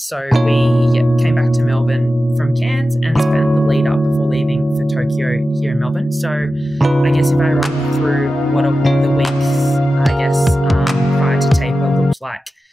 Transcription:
0.31 B2 A#3 D#4 F4
0.36 C#5
3.15 D3 A3 E4 F#4
3.19 C#5
6.81 C#3 B3 C#4 D#4 F4 F5
6.85 B4
7.64 clap
8.85 C#3 C#4 D#4 F4 C#5
9.26 clap
10.05 C#3 F#3 A#3 C#4 F#4 G#4 F5, kick
10.09 A#4
10.47 kick
10.70 kick
10.88 clap
11.51 kick

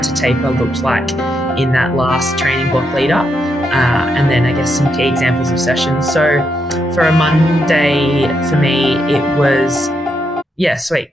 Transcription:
Already playing: F2 D#3 A#3 C4
0.26 A#3
0.57 A#3
0.88 G3
1.18 C4
1.49 F2 F4
1.80 F3
2.10 C4 G4
2.41 F4
2.71 D#4 F4
3.02 F3 D4
3.33 C4
3.63 F4
3.93 D#4 F4
4.24 F3 D4
4.55 C4
4.85 C4 F4
5.17 F4
5.47 F3
5.78 C4
6.08 F4
6.39 F2 F4
6.70 F3
7.00 F4
7.31 F3 D#4
7.62 D4 F4
7.92 F3
8.23 C4 F4
8.53 F3 D4
8.84 F4
9.14 F4
9.45 F4
9.75 F4
10.06 F4
10.37 F4

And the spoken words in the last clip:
to taper looked like in that last training block leader. Uh, and then I guess some key examples of sessions. So for a Monday for me, it was, yeah, sweet.